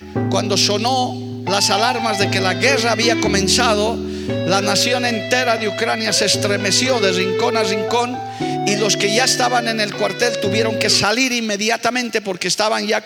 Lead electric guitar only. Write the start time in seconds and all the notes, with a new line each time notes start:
1.47 A5
1.73 G5
1.88 A5
1.99 G5
2.13 E5
2.25 C5
2.39 E5
2.51 C5
2.66 A4
2.78 G4
3.03 E4
4.30 C#5
4.55 C#5
5.07 E5
5.58 E5
6.09 C#5
6.51 B4
6.60 B4
6.86 A4
8.42 F#5
8.67 E5
9.18 D5
9.94 B4
10.21 C#5